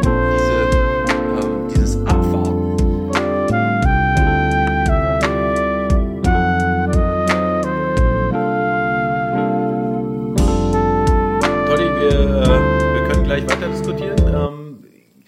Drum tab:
CC |------|------|------|------|
HH |xxxxxx|xxxxxx|xxxxxx|xxxxxx|
CP |---x--|---x--|---x--|---x--|
BD |o-o--o|o-o--o|o-o--o|o-o--o|

CC |------|x-----|------|
HH |------|xxxxxx|xxxxxx|
CP |------|---x--|---x--|
BD |------|o-o--o|o-o--o|